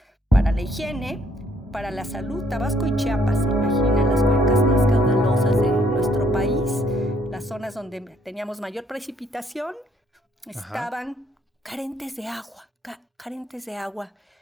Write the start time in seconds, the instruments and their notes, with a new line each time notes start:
0.32 synth drone G#1 G#2, ambient pad G#3, taiko
0.75 ambient pad C#4
2.23 ambient pad F#4 B4
4.53 singing bowl G#2
5.06 singing bowl B2
5.58 singing bowl G#4